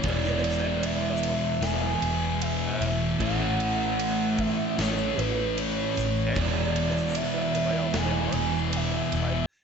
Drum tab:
RD |xxxxxxxx|xxxxxxxx|xxxxxxxx|
SD |----o---|----o---|----o---|
BD |o-------|o--o----|o-------|